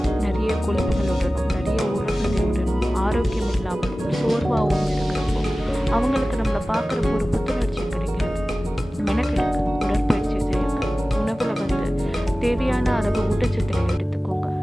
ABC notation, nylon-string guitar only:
X:1
M:4/4
L:1/16
Q:"Swing 16ths" 1/4=103
K:F#
V:1 name="Nylon-string guitar"
[DG] z [FA] [DF] z [EG] z [FA] z [Ac] z [Bd] [FB]2 z2 | [DG] z [FA] [DF] z [EG] z [FA] z [GB] z [Ac] [FB]2 z2 | [CF] z [FA] z2 [EG] z [FA] [FA] z [EG] [FA] z2 [Ac] z | [CF] z [FA] z2 [EG] z [FA] [EA] z [EG] [FA] z2 [Ac] z |
[CF] z [FA] z2 [EG] z [FA] [FA] z [EG] [FA] z2 [Ac] z | [CF] z [FA] z2 [EG] z [GB] [EA] z [FA] [EG] z2 [FA] z |]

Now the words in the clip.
நிறைய கொழுப்புகளுடனும் நிறைய ஊழசதியுடனும் ஆரோக்கியம் இல்லாமலும் சோர்வாகவும் இருக்கிறப்போ அவங்களுக்கு நம்மளை பார்க்குறப்போ ஒரு புத்துணர்ச்சி கிடைக்காது. மெனக்கெடுங்க. உடற்பயிற்சி செய்யுங்க. உணவில் வந்து தேவையான அளவு ஊட்டச்சத்துக்கள் எடுத்து